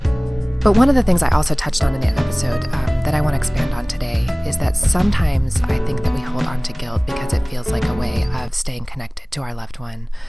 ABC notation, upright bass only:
X:1
M:4/4
L:1/16
Q:"Swing 16ths" 1/4=85
K:Edor
V:1 name="Upright bass" clef=bass
B,,,6- B,,, E,, z3 D,, =F,,,3 F,,, | E,,,6- E,,, B,,, E,,2 E,,2 E,,,2 G,,,2 | A,,,2 z8 z B,,, C,,2 E,,,2 |]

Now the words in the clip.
But one of the things I also touched on in the episode um, that I want to expand on today is that sometimes I think that we hold on to guilt because it feels like a way of staying connected to our loved one,